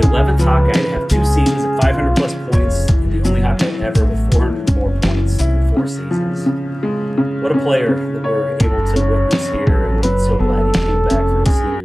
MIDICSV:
0, 0, Header, 1, 6, 480
1, 0, Start_track
1, 0, Key_signature, 3, "minor"
1, 0, Tempo, 714286
1, 20, Time_signature, 4, 2, 24, 8
1, 7932, End_track
2, 0, Start_track
2, 0, Title_t, "Muted trumpet"
2, 0, Program_c, 0, 59
2, 11, Note_on_c, 0, 68, 100
2, 231, Note_off_c, 0, 68, 0
2, 272, Note_on_c, 0, 71, 82
2, 719, Note_off_c, 0, 71, 0
2, 754, Note_on_c, 0, 68, 83
2, 1201, Note_off_c, 0, 68, 0
2, 1222, Note_on_c, 0, 65, 82
2, 1578, Note_off_c, 0, 65, 0
2, 5797, Note_on_c, 0, 69, 103
2, 6006, Note_off_c, 0, 69, 0
2, 6022, Note_on_c, 0, 73, 81
2, 6474, Note_off_c, 0, 73, 0
2, 6505, Note_on_c, 0, 69, 78
2, 6719, Note_off_c, 0, 69, 0
2, 6737, Note_on_c, 0, 71, 97
2, 6955, Note_off_c, 0, 71, 0
2, 6986, Note_on_c, 0, 69, 96
2, 7677, Note_off_c, 0, 69, 0
2, 7699, Note_on_c, 0, 68, 103
2, 7916, Note_off_c, 0, 68, 0
2, 7932, End_track
3, 0, Start_track
3, 0, Title_t, "Upright piano"
3, 0, Program_c, 1, 0
3, 0, Control_c, 1, 64, 127
3, 28, Control_c, 1, 64, 0
3, 32, Note_on_c, 1, 49, 91
3, 160, Control_c, 1, 64, 127
3, 261, Note_on_c, 1, 53, 84
3, 489, Note_off_c, 1, 49, 0
3, 499, Note_on_c, 1, 49, 81
3, 748, Note_on_c, 1, 56, 84
3, 971, Note_off_c, 1, 49, 0
3, 981, Note_on_c, 1, 49, 96
3, 1226, Note_on_c, 1, 61, 84
3, 1445, Note_off_c, 1, 49, 0
3, 1455, Note_on_c, 1, 49, 84
3, 1461, Note_off_c, 1, 53, 0
3, 1697, Note_on_c, 1, 73, 79
3, 1938, Note_off_c, 1, 49, 0
3, 1939, Note_off_c, 1, 73, 0
3, 1939, Note_on_c, 1, 52, 95
3, 1943, Note_off_c, 1, 61, 0
3, 1944, Note_off_c, 1, 56, 0
3, 1950, Control_c, 1, 64, 0
3, 2058, Control_c, 1, 64, 127
3, 2182, Note_on_c, 1, 54, 84
3, 2403, Note_off_c, 1, 52, 0
3, 2413, Note_on_c, 1, 52, 88
3, 2673, Note_on_c, 1, 57, 75
3, 2905, Note_off_c, 1, 52, 0
3, 2915, Note_on_c, 1, 52, 86
3, 3140, Note_on_c, 1, 61, 86
3, 3373, Note_off_c, 1, 52, 0
3, 3381, Note_off_c, 1, 54, 0
3, 3383, Note_on_c, 1, 52, 90
3, 3625, Note_on_c, 1, 64, 89
3, 3860, Note_off_c, 1, 61, 0
3, 3862, Note_off_c, 1, 52, 0
3, 3863, Note_off_c, 1, 64, 0
3, 3867, Note_off_c, 1, 57, 0
3, 3868, Control_c, 1, 64, 0
3, 3874, Note_on_c, 1, 49, 91
3, 3985, Control_c, 1, 64, 127
3, 4103, Note_on_c, 1, 53, 81
3, 4330, Note_off_c, 1, 49, 0
3, 4340, Note_on_c, 1, 49, 80
3, 4588, Note_on_c, 1, 56, 87
3, 4812, Note_off_c, 1, 49, 0
3, 4822, Note_on_c, 1, 49, 96
3, 5066, Note_on_c, 1, 61, 84
3, 5286, Note_off_c, 1, 49, 0
3, 5297, Note_on_c, 1, 49, 85
3, 5301, Note_off_c, 1, 53, 0
3, 5537, Note_on_c, 1, 73, 78
3, 5779, Note_off_c, 1, 49, 0
3, 5779, Note_off_c, 1, 73, 0
3, 5783, Note_off_c, 1, 61, 0
3, 5784, Note_off_c, 1, 56, 0
3, 5784, Note_on_c, 1, 42, 89
3, 5789, Control_c, 1, 64, 0
3, 5918, Control_c, 1, 64, 127
3, 6016, Note_on_c, 1, 49, 77
3, 6257, Note_off_c, 1, 42, 0
3, 6267, Note_on_c, 1, 42, 78
3, 6509, Note_on_c, 1, 54, 75
3, 6738, Note_off_c, 1, 49, 0
3, 6740, Note_off_c, 1, 54, 0
3, 6744, Note_off_c, 1, 42, 0
3, 6748, Control_c, 1, 64, 0
3, 6750, Note_on_c, 1, 54, 94
3, 6862, Control_c, 1, 64, 127
3, 6982, Note_on_c, 1, 59, 79
3, 7462, Note_on_c, 1, 61, 87
3, 7701, Note_off_c, 1, 59, 0
3, 7701, Note_off_c, 1, 61, 0
3, 7705, Note_off_c, 1, 54, 0
3, 7710, Control_c, 1, 64, 0
3, 7711, Note_on_c, 1, 42, 96
3, 7817, Control_c, 1, 64, 127
3, 7932, Note_off_c, 1, 42, 0
3, 7932, End_track
4, 0, Start_track
4, 0, Title_t, "Fingered electric bass"
4, 0, Program_c, 2, 33
4, 22, Note_on_c, 2, 37, 112
4, 444, Note_off_c, 2, 37, 0
4, 743, Note_on_c, 2, 37, 91
4, 953, Note_off_c, 2, 37, 0
4, 1227, Note_on_c, 2, 35, 95
4, 1435, Note_off_c, 2, 35, 0
4, 1702, Note_on_c, 2, 29, 94
4, 1913, Note_off_c, 2, 29, 0
4, 1942, Note_on_c, 2, 30, 105
4, 2364, Note_off_c, 2, 30, 0
4, 2659, Note_on_c, 2, 33, 95
4, 2871, Note_off_c, 2, 33, 0
4, 3148, Note_on_c, 2, 30, 90
4, 3356, Note_off_c, 2, 30, 0
4, 3384, Note_on_c, 2, 30, 99
4, 3594, Note_off_c, 2, 30, 0
4, 3624, Note_on_c, 2, 36, 95
4, 3834, Note_off_c, 2, 36, 0
4, 5784, Note_on_c, 2, 30, 109
4, 6205, Note_off_c, 2, 30, 0
4, 6500, Note_on_c, 2, 33, 88
4, 6745, Note_off_c, 2, 33, 0
4, 6745, Note_on_c, 2, 30, 102
4, 6954, Note_off_c, 2, 30, 0
4, 6985, Note_on_c, 2, 30, 85
4, 7194, Note_off_c, 2, 30, 0
4, 7225, Note_on_c, 2, 28, 96
4, 7434, Note_off_c, 2, 28, 0
4, 7465, Note_on_c, 2, 29, 100
4, 7674, Note_off_c, 2, 29, 0
4, 7932, End_track
5, 0, Start_track
5, 0, Title_t, "Muted fingered electric bass strokes"
5, 643, Note_on_c, 9, 29, 50
5, 711, Note_off_c, 9, 29, 0
5, 2563, Note_on_c, 9, 29, 50
5, 2630, Note_off_c, 9, 29, 0
5, 6405, Note_on_c, 9, 29, 49
5, 6472, Note_off_c, 9, 29, 0
5, 7932, End_track
6, 0, Start_track
6, 0, Title_t, "Drums"
6, 17, Note_on_c, 9, 42, 91
6, 21, Note_on_c, 9, 36, 124
6, 84, Note_off_c, 9, 42, 0
6, 88, Note_off_c, 9, 36, 0
6, 262, Note_on_c, 9, 82, 59
6, 330, Note_off_c, 9, 82, 0
6, 495, Note_on_c, 9, 42, 79
6, 507, Note_on_c, 9, 38, 114
6, 562, Note_off_c, 9, 42, 0
6, 574, Note_off_c, 9, 38, 0
6, 737, Note_on_c, 9, 42, 62
6, 737, Note_on_c, 9, 82, 66
6, 804, Note_off_c, 9, 42, 0
6, 804, Note_off_c, 9, 82, 0
6, 982, Note_on_c, 9, 42, 90
6, 986, Note_on_c, 9, 38, 36
6, 1049, Note_off_c, 9, 42, 0
6, 1053, Note_off_c, 9, 38, 0
6, 1220, Note_on_c, 9, 42, 55
6, 1220, Note_on_c, 9, 82, 54
6, 1225, Note_on_c, 9, 36, 99
6, 1287, Note_off_c, 9, 42, 0
6, 1287, Note_off_c, 9, 82, 0
6, 1292, Note_off_c, 9, 36, 0
6, 1453, Note_on_c, 9, 42, 69
6, 1459, Note_on_c, 9, 38, 118
6, 1520, Note_off_c, 9, 42, 0
6, 1527, Note_off_c, 9, 38, 0
6, 1697, Note_on_c, 9, 82, 53
6, 1701, Note_on_c, 9, 36, 95
6, 1765, Note_off_c, 9, 82, 0
6, 1768, Note_off_c, 9, 36, 0
6, 1935, Note_on_c, 9, 42, 93
6, 1940, Note_on_c, 9, 36, 125
6, 2003, Note_off_c, 9, 42, 0
6, 2007, Note_off_c, 9, 36, 0
6, 2181, Note_on_c, 9, 82, 58
6, 2248, Note_off_c, 9, 82, 0
6, 2414, Note_on_c, 9, 42, 78
6, 2426, Note_on_c, 9, 38, 113
6, 2481, Note_off_c, 9, 42, 0
6, 2493, Note_off_c, 9, 38, 0
6, 2656, Note_on_c, 9, 42, 64
6, 2656, Note_on_c, 9, 82, 63
6, 2657, Note_on_c, 9, 36, 105
6, 2724, Note_off_c, 9, 36, 0
6, 2724, Note_off_c, 9, 42, 0
6, 2724, Note_off_c, 9, 82, 0
6, 2901, Note_on_c, 9, 36, 90
6, 2901, Note_on_c, 9, 42, 91
6, 2968, Note_off_c, 9, 42, 0
6, 2969, Note_off_c, 9, 36, 0
6, 3141, Note_on_c, 9, 42, 55
6, 3141, Note_on_c, 9, 82, 55
6, 3145, Note_on_c, 9, 36, 102
6, 3208, Note_off_c, 9, 42, 0
6, 3208, Note_off_c, 9, 82, 0
6, 3213, Note_off_c, 9, 36, 0
6, 3376, Note_on_c, 9, 42, 68
6, 3382, Note_on_c, 9, 38, 120
6, 3443, Note_off_c, 9, 42, 0
6, 3450, Note_off_c, 9, 38, 0
6, 3620, Note_on_c, 9, 82, 53
6, 3687, Note_off_c, 9, 82, 0
6, 5779, Note_on_c, 9, 42, 91
6, 5782, Note_on_c, 9, 36, 124
6, 5846, Note_off_c, 9, 42, 0
6, 5849, Note_off_c, 9, 36, 0
6, 6023, Note_on_c, 9, 42, 56
6, 6090, Note_off_c, 9, 42, 0
6, 6256, Note_on_c, 9, 42, 75
6, 6268, Note_on_c, 9, 38, 110
6, 6323, Note_off_c, 9, 42, 0
6, 6335, Note_off_c, 9, 38, 0
6, 6498, Note_on_c, 9, 36, 104
6, 6565, Note_off_c, 9, 36, 0
6, 6741, Note_on_c, 9, 42, 86
6, 6808, Note_off_c, 9, 42, 0
6, 7215, Note_on_c, 9, 42, 67
6, 7222, Note_on_c, 9, 38, 112
6, 7283, Note_off_c, 9, 42, 0
6, 7289, Note_off_c, 9, 38, 0
6, 7459, Note_on_c, 9, 42, 52
6, 7527, Note_off_c, 9, 42, 0
6, 7698, Note_on_c, 9, 42, 93
6, 7702, Note_on_c, 9, 36, 120
6, 7765, Note_off_c, 9, 42, 0
6, 7769, Note_off_c, 9, 36, 0
6, 7932, End_track
0, 0, End_of_file